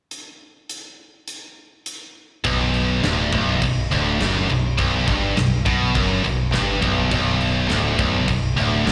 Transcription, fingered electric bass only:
2.45 B0
3.04 D1
3.33 B0
3.62 B0
3.91 D1
4.22 F#1
4.51 B0
4.79 B0
5.08 G1
5.39 B0
5.67 B1
5.96 F#1
6.25 B0
6.54 G1
6.83 B0
7.12 B0
7.70 D1
7.99 B0
8.29 B0
8.59 D1
8.87 F#1

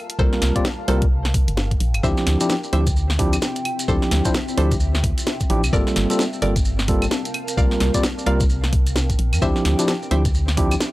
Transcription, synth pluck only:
0.19 A4 C5
0.88 A4 C5
2.03 C5 E5
2.73 C5 E5
3.88 A4 C5
4.58 A4 C5
5.73 A#4 D5
6.42 A#4 D5
7.58 D5 F5
8.26 D5 F5
9.42 C5 E5
10.11 C5 E5

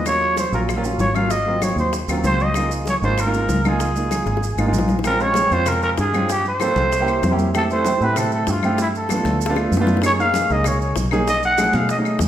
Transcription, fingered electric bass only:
Already playing: D#2
0.52 A#1
0.98 G#1
1.76 D#2
2.08 D#2
2.24 C#2
3.02 G#1
3.49 C#2
4.26 G#1
4.57 G#1
4.73 A#1
5.51 F2
5.99 G2
6.76 C2
7.23 F2
8.01 A2
8.48 G2
9.25 D2
9.72 F#2
10.50 C#2
10.97 B1
11.74 B2
12.20 E2

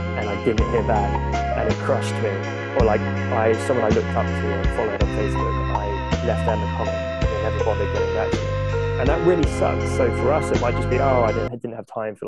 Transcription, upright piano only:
0.58 F3 G#3 B3 C6
0.78 A#5
0.95 G#5
1.15 A#5
1.33 F5
1.51 D#5
1.69 G#4 B4
5.01 C4 E4 G4
5.35 B5
5.39 C6
5.75 A#5
6.12 E5
6.48 A#5
6.87 E5
7.24 C5
7.60 B4
7.97 A#4
8.35 C5
8.72 A#4
9.09 F4 G#4
9.44 F3 G#3 C4

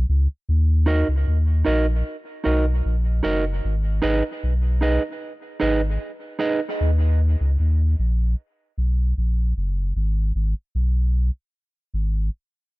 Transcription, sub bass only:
0.09 C#2
0.49 D#2
1.08 C#2
1.27 D#2
1.67 A#1
2.46 B1
2.85 A#1
3.25 F#1
3.65 G#1
4.04 G#1
4.43 B1
5.62 G#1
6.81 D#2
7.41 C#2
7.59 D#2
7.99 A#1
8.78 B1
9.18 A#1
9.57 F#1
9.96 G#1
10.35 G#1
10.75 B1
11.94 G#1

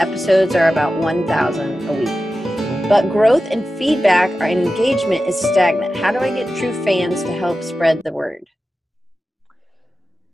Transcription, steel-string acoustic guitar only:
Already playing: E3
0.00 B3 D4 G4
0.24 E3 B3 D4 G4
0.50 A2 E3 G3 A3 C#4 A4
1.28 G3 A3 C#4 A4
1.80 G3 A3 C#4 A4
2.06 G3 A3 C#4 A4
2.32 G3 A3 C#4 A4
2.57 F#2 C#3 E3 A3 C#4 A4
3.34 E3 A3 C#4 A4
3.86 E3 A3 C#4 A4
4.12 E3 A3 C#4 A4
4.38 E3 A3 C#4 A4
4.64 G3 B3 D4 A4
5.03 B3 D4 A4
5.41 G3 B3 D4 A4
5.94 G3 B3 D4 A4
6.20 G3 B3 D4 A4
6.46 E3 B3 D4 G4
7.11 B3 D4 G4
7.50 E3 B3 D4 G4

